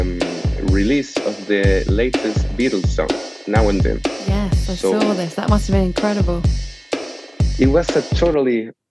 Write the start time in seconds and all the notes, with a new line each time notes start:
0.20 snare, crash
0.45 kick
0.68 kick, crash
1.15 snare, crash
1.63 kick, crash
1.88 kick
2.13 snare, crash
2.36 kick
2.60 crash
2.84 kick
3.09 snare, crash
3.55 kick, crash
3.80 kick
4.04 snare, crash
4.28 kick
4.52 kick, crash
5.00 snare, crash
5.48 kick, crash
5.73 kick
5.96 snare, crash
6.20 kick
6.44 kick, crash
6.92 snare, crash
7.40 kick, crash
7.64 kick
7.88 snare, crash
8.12 kick
8.26 snare